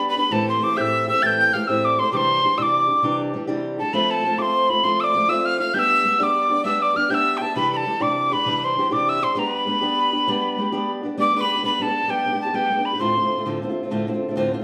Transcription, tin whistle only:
0.09 0.17 B5 loud
0.18 0.33 B5 medium
0.32 0.48 A5 loud
0.49 0.65 C6 medium
0.63 0.78 D6 loud
0.77 1.08 E6 medium
0.77 0.82 G6 medium
1.08 1.24 E6 loud
1.22 1.54 G6 loud
1.22 1.27 A6 loud
1.53 1.68 F6 medium
1.67 1.86 E6 loud
1.84 2.00 D6 loud
1.99 2.12 C6 medium
2.12 2.17 D6 loud
2.16 2.59 C6 loud
2.58 2.63 E6 medium
2.62 3.20 D6 medium
3.79 3.95 A5 medium
3.93 4.12 B5 loud
4.10 4.40 A5 medium
4.38 4.71 C6 medium
4.38 4.43 D6 medium
4.69 4.85 B5 loud
4.83 5.02 C6 loud
5.00 5.30 D6 loud
5.00 5.05 E6 medium
5.29 5.46 E6 loud
5.45 5.59 F6 loud
5.59 5.75 F6 loud
5.74 5.80 G6 loud
5.79 6.20 E6 loud
6.20 6.64 D6 loud
6.20 6.24 E6 medium
6.65 6.83 E6 loud
6.82 6.97 D6 loud
6.96 7.12 F6 medium
7.10 7.39 E6 loud
7.10 7.15 G6 loud
7.37 7.43 G5 medium
7.42 7.55 A5 medium
7.56 7.71 B5 loud
7.73 8.03 A5 medium
7.73 7.77 B5 medium
8.02 8.34 D6 medium
8.33 8.66 B5 loud
8.64 8.94 C6 medium
8.92 9.10 D6 medium
9.09 9.25 E6 loud
9.23 9.40 C6 medium
9.38 9.51 A#5 loud
9.51 10.91 B5 loud
11.20 11.36 D6 loud
11.36 11.42 D6 medium
11.41 11.64 B5 loud
11.65 11.83 B5 medium
11.82 12.11 A5 loud
12.10 12.40 G5 medium
12.41 12.56 A5 medium
12.55 12.86 G5 medium
12.85 13.02 B5 medium
13.00 13.46 C6 medium

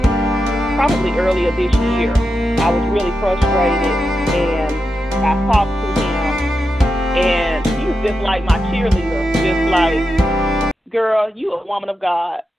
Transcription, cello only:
0.05 0.92 D4 loud
0.90 1.74 C4 loud
1.75 2.14 A#3 loud
2.16 2.96 A#3 loud
3.00 4.72 D4 loud
4.70 5.16 C4 loud
5.14 5.55 G3 medium
5.56 6.85 D4 loud
6.83 7.66 C4 loud
7.68 8.45 A3 loud
8.45 8.54 A3 medium
8.53 8.96 G3 loud
8.94 10.23 E4 loud
10.22 10.71 D4 loud

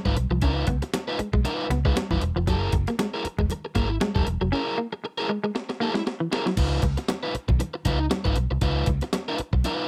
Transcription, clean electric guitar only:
0.17 muted clean electric guitar stroke soft
0.31 0.37 F3 medium
0.42 0.50 C#4 medium
0.68 0.76 B3 medium
0.82 muted clean electric guitar stroke soft
0.94 muted clean electric guitar stroke soft
1.19 1.27 G#3 medium
1.33 1.40 G#3 medium
1.45 muted clean electric guitar stroke soft
1.70 1.79 B3 medium
1.85 1.92 G#3 medium
2.11 2.17 E3 medium
2.22 muted clean electric guitar stroke soft
2.36 2.42 F3 medium
2.48 2.56 F#3 medium
2.74 muted clean electric guitar stroke soft
2.88 2.94 A#3 medium
2.99 3.07 G#3 medium
3.25 muted clean electric guitar stroke soft
3.39 3.45 G#3 medium
3.75 3.84 A#3 medium
4.02 4.10 G#3 medium
4.27 muted clean electric guitar stroke soft
4.41 4.48 F#3 medium
4.52 4.60 C#4 medium
4.78 4.86 A#3 medium
4.93 muted clean electric guitar stroke soft
5.04 muted clean electric guitar stroke soft
5.29 5.37 G#3 medium
5.44 5.50 G#3 medium
5.55 muted clean electric guitar stroke soft
5.80 5.89 A#3 medium
5.94 6.01 G#3 medium
6.20 6.27 E3 medium
6.31 muted clean electric guitar stroke soft
6.46 6.52 F#3 medium

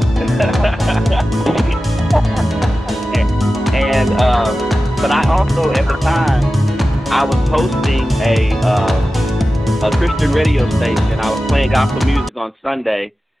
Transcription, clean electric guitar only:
0.16 0.25 B3 medium
0.28 0.35 B2 loud
0.54 0.58 B3 medium
0.80 0.84 B3 medium
1.06 1.13 A3 medium
1.32 1.39 A2 loud
1.46 1.52 D#4 medium
1.72 1.76 A4 medium
1.98 2.04 A3 medium
2.24 2.33 A3 medium
2.37 2.44 A2 medium
2.62 2.67 A3 medium
2.89 2.93 A3 medium
3.15 3.22 G#3 medium
3.41 3.48 G#2 loud
3.55 3.61 C#4 medium
3.81 3.85 G#4 medium
4.07 4.13 G#3 medium
4.33 4.42 G#3 medium
4.45 4.49 F#3 loud
4.71 4.76 G#3 medium
4.97 5.04 F#3 medium
5.12 5.17 G#3 medium
5.23 5.31 C#4 medium
5.50 5.57 C#3 medium
5.64 5.70 F#4 medium
5.90 5.93 C#5 medium
6.16 6.22 C#4 medium
6.42 6.51 C#4 medium
6.54 6.61 C#3 loud
6.80 6.84 C#4 medium
7.06 7.10 C#4 medium
7.32 7.39 B3 medium
7.58 7.65 B2 loud
7.72 7.78 E4 medium
7.99 8.02 B4 medium
8.25 8.31 B3 medium
8.51 8.60 B3 medium
8.62 8.70 B2 loud
8.89 8.93 B3 medium
9.15 9.19 B3 medium
9.41 9.48 A3 medium
9.67 9.74 A2 loud
9.81 9.87 D#4 medium
10.07 10.11 A4 medium
10.33 10.39 A3 medium
10.59 10.68 A3 medium
10.71 10.78 A2 loud
10.97 11.02 A3 medium
11.23 11.28 A3 medium
11.49 11.57 G#3 medium
11.76 11.83 G#2 loud
11.89 11.96 C#4 medium
12.16 12.19 G#4 medium

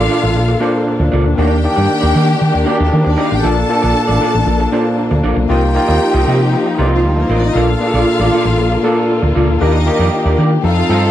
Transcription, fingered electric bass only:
0.23 0.36 A1 medium
0.36 0.54 A#1 medium
1.00 1.09 D2 medium
1.13 1.25 C#2 loud
1.25 1.34 D2 loud
1.38 1.66 D#2 loud
1.77 1.86 G2 medium
2.03 2.12 D#2 loud
2.16 2.34 D#3 loud
2.41 2.50 D#3 loud
2.55 2.63 D#2 medium
2.80 2.89 D#2 loud
2.93 3.02 D#3 loud
3.06 3.15 D#2 medium
3.32 3.41 A1 medium
3.44 3.62 A#1 loud
3.84 3.92 A#1 medium
4.09 4.18 A1 loud
4.35 4.44 A1 medium
4.47 4.65 A#1 loud
5.11 5.20 D2 loud
5.24 5.33 A#1 loud
5.36 5.46 B1 loud
5.50 5.77 C2 loud
5.89 5.97 D#2 medium
6.14 6.23 C2 loud
6.27 6.55 C3 medium
6.79 7.05 C2 medium
7.05 7.23 D2 loud
7.29 7.48 A1 loud
7.55 7.73 A#1 loud
7.94 8.03 A#1 medium
8.19 8.28 A1 loud
8.45 8.58 A1 medium
8.58 8.76 A#1 medium
9.23 9.32 D2 medium
9.36 9.48 C#2 loud
9.48 9.57 D2 loud
9.61 9.88 D#2 loud
9.99 10.08 F2 medium
10.25 10.34 D#2 loud
10.38 10.56 D#3 loud
10.64 10.82 F2 loud
10.89 11.07 G2 medium

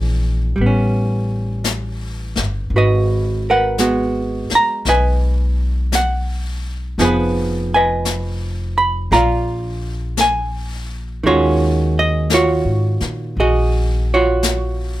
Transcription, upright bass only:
0.00 0.53 A#1 medium
0.58 2.34 A1 medium
2.37 2.68 G1 medium
2.70 4.47 G#1 medium
4.52 muted upright bass stroke soft
4.85 6.94 B1 medium
6.98 9.07 F1 medium
9.11 11.20 A#1 medium
11.24 12.61 D#2 medium
12.65 12.98 G#2 medium
13.01 13.34 A#2 medium
13.37 15.00 A#1 medium

